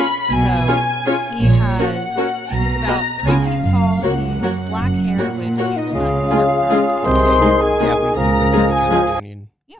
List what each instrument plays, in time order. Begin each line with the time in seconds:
Already playing: violin section B5
0.31 double bass section B1, cello section B2, violin section G#5
0.68 viola section C#4 F4, violin section G#4 C#5
1.06 viola section C#4 F4, violin section G#4 C#5
1.41 double bass section A#1, cello section A#2, violin section C#5
1.79 viola section C#4 F#4, violin section A#4 C#5 F#5
2.17 viola section C#4 F#4, violin section A#4 C#5
2.52 double bass section B1, cello section B2, violin section A#5
2.88 viola section B3 F#4, violin section G#4 D#5
3.26 double bass section C#2, cello section C#3, viola section B3 F4, violin section G#4 C#5 G#5
3.45 violin section F5
3.64 double bass section F#1, cello section F#2, violin section F5
4.03 cello section C#2, viola section A#3 F#4, violin section A#4 C#5 F#5
4.42 cello section F#2, viola section A#3 F#4, violin section A#4 C#5
4.80 double bass section F#1
5.18 cello section A#2, viola section A#3 F#4, violin section A#4 C#5
5.57 viola section A#3 F#4, clarinet F#4, violin section A#4 C#5 F#5, flute F#5
5.75 clarinet D#4, flute D#5, violin section D#5
5.94 double bass section C#2, bassoon C#3, cello section C#3, clarinet F4, cor anglais G#4, flute F5, violin section F5
6.31 french horn section G#3 C#4, viola section G#3 F4, violin section F4 G#4
6.69 viola section G#3 F4, french horn section G#3 C#4, violin section F4 G#4
7.04 double bass section C2, cello section C3, bassoon D#3, clarinet C5, flute C6, violin section C6
7.41 french horn section G#3 D#4, viola section G#3, violin section D#4 G#4
7.61 clarinet G#4, flute G#5, violin section G#5
7.80 french horn section G#3 D#4, viola section G#3, violin section D#4 G#4
8.16 double bass section C#2, cello section C#3, bassoon F3, cor anglais G#4, clarinet A#4, violin section A#5, flute A#5
8.53 viola section F3 G#3, french horn section G#3 F4, violin section C#4 G#4
8.72 clarinet G#4, violin section G#5, flute G#5
8.90 viola section F3 G#3, french horn section G#3 F4, violin section C#4 G#4